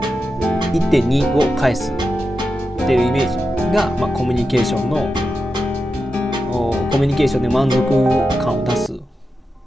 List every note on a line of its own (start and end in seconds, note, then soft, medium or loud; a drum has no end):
0.00 0.18 C2 medium
0.00 0.39 C3 medium
0.00 0.28 A#3 soft
0.00 0.38 E4 medium
0.00 0.29 E4 soft
0.00 0.29 A4 medium
0.00 0.40 D5 soft
0.00 0.41 A5 medium
0.00 cross-stick medium
0.00 closed hi-hat soft
0.21 0.40 C2 medium
0.21 closed hi-hat soft
0.38 0.60 F2 medium
0.38 1.18 F3 medium
0.38 0.67 A3 medium
0.38 0.67 E4 medium
0.38 1.17 F4 soft
0.38 0.67 G4 medium
0.38 1.18 A4 soft
0.38 1.19 E5 soft
0.38 kick medium
0.38 closed hi-hat medium
0.44 1.20 G5 medium
0.61 1.16 F2 medium
0.61 cross-stick medium
0.61 closed hi-hat soft
0.80 1.07 A3 medium
0.80 1.07 E4 soft
0.80 1.08 G4 medium
0.80 closed hi-hat soft
1.00 closed hi-hat soft
1.17 1.75 D2 medium
1.17 1.97 D3 medium
1.17 1.37 C4 medium
1.17 1.96 D4 medium
1.17 1.37 F#4 soft
1.17 1.97 A#4 medium
1.17 1.98 C5 soft
1.17 kick medium
1.17 closed hi-hat medium
1.22 1.37 A#4 medium
1.22 1.99 F#5 medium
1.40 1.76 C4 medium
1.40 1.77 F#4 medium
1.40 1.77 A#4 medium
1.40 cross-stick medium
1.40 closed hi-hat soft
1.59 closed hi-hat soft
1.79 1.98 D2 medium
1.79 2.35 A#3 medium
1.79 2.36 F4 medium
1.79 2.36 A4 medium
1.79 closed hi-hat soft
1.96 2.17 G1 medium
1.96 2.76 G3 soft
1.96 2.75 F4 medium
1.96 2.76 A4 soft
1.96 kick medium
1.96 cross-stick medium
1.96 closed hi-hat soft
2.02 2.78 G5 medium
2.18 2.74 G1 medium
2.18 closed hi-hat soft
2.38 2.65 A#3 medium
2.38 2.65 F4 soft
2.38 2.65 A4 medium
2.38 cross-stick medium
2.38 closed hi-hat soft
2.59 closed hi-hat soft
2.76 3.33 F#1 medium
2.76 3.55 F#3 medium
2.76 2.90 C4 soft
2.76 3.54 E4 medium
2.76 2.90 E4 medium
2.76 3.55 A#4 soft
2.76 2.90 A#4 medium
2.76 kick medium
2.76 closed hi-hat medium
2.80 3.56 C5 soft
2.80 3.17 F#5 medium
2.97 3.53 C4 medium
2.97 3.54 E4 medium
2.97 3.54 A#4 medium
2.97 3.16 A#5 soft
2.97 closed hi-hat soft
3.18 3.36 F#5 soft
3.18 cross-stick medium
3.18 closed hi-hat soft
3.37 3.56 F#1 medium
3.37 3.56 E5 medium
3.37 closed hi-hat soft
3.54 3.75 F1 medium
3.54 4.34 F3 medium
3.54 3.93 G#3 medium
3.54 3.93 D#4 medium
3.54 6.27 F4 medium
3.54 kick medium
3.58 3.94 G4 medium
3.58 6.29 D#5 soft
3.58 6.30 G5 medium
3.58 closed hi-hat medium
3.77 4.32 F1 medium
3.77 cross-stick medium
3.77 closed hi-hat soft
3.97 4.36 G#3 medium
3.97 4.36 D#4 medium
3.97 4.36 G4 medium
3.97 closed hi-hat soft
4.17 closed hi-hat soft
4.36 4.91 C2 loud
4.36 5.13 C3 medium
4.36 kick medium
4.36 closed hi-hat medium
4.56 4.92 G#3 medium
4.56 4.92 D#4 medium
4.56 4.92 G4 medium
4.56 cross-stick medium
4.56 closed hi-hat soft
4.76 closed hi-hat soft
4.94 5.13 F1 medium
4.94 5.11 G#3 medium
4.94 5.11 D#4 medium
4.94 5.12 G4 medium
4.94 closed hi-hat soft
5.14 5.33 F1 medium
5.14 5.91 F3 medium
5.14 5.51 G#3 soft
5.14 5.51 D#4 medium
5.14 5.51 G4 medium
5.14 kick soft
5.14 cross-stick medium
5.14 closed hi-hat soft
5.34 5.89 F1 medium
5.34 closed hi-hat soft
5.54 6.10 G#3 medium
5.54 6.10 D#4 soft
5.54 6.10 G4 medium
5.54 cross-stick medium
5.54 closed hi-hat soft
5.74 closed hi-hat soft
5.93 6.49 C2 medium
5.93 6.70 C3 medium
5.93 kick medium
5.93 closed hi-hat medium
6.13 6.69 G#3 medium
6.13 6.69 D#4 medium
6.13 6.70 G4 medium
6.13 closed hi-hat soft
6.31 6.71 F4 soft
6.31 6.72 D#5 soft
6.31 6.73 A#5 soft
6.31 cross-stick medium
6.31 closed hi-hat soft
6.52 6.71 F1 medium
6.52 closed hi-hat soft
6.71 6.90 F1 medium
6.71 7.49 F3 medium
6.71 6.97 G#3 medium
6.71 6.98 D#4 soft
6.71 6.98 G4 medium
6.71 kick medium
6.71 closed hi-hat medium
6.91 7.47 F1 medium
6.91 cross-stick medium
6.91 closed hi-hat soft
7.11 7.67 G#3 medium
7.11 7.68 D#4 soft
7.11 7.68 G4 medium
7.11 closed hi-hat soft
7.30 7.87 G#3 soft
7.30 7.88 D#4 soft
7.30 closed hi-hat soft
7.50 8.06 C2 medium
7.50 8.28 C3 medium
7.50 kick medium
7.50 closed hi-hat medium
7.70 8.07 G#3 medium
7.70 8.07 D#4 medium
7.70 8.07 G4 medium
7.70 7.90 C5 medium
7.70 cross-stick medium
7.70 closed hi-hat soft
7.91 8.04 D#5 medium
7.91 closed hi-hat soft
8.06 8.28 F1 medium
8.06 8.66 A3 medium
8.06 8.18 G5 medium
8.10 8.66 D#4 medium
8.10 8.66 G#4 medium
8.10 closed hi-hat soft
8.19 8.31 F5 medium
8.29 8.48 B1 medium
8.29 8.86 B2 medium
8.29 8.86 D#3 soft
8.29 8.86 A3 soft
8.29 8.86 C#4 soft
8.29 kick medium
8.29 cross-stick medium
8.29 closed hi-hat soft
8.33 8.51 D#5 medium
8.49 8.86 B1 medium
8.49 8.69 F#4 soft
8.49 closed hi-hat soft
8.69 8.86 A3 medium
8.69 8.86 D#4 medium
8.69 8.86 G#4 medium
8.69 8.86 A4 medium
8.69 cross-stick medium
8.69 closed hi-hat soft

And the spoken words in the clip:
1.2を返すっ ていうイメージが、まあ、コミュニケーションのコミュニケーションで満足感を出す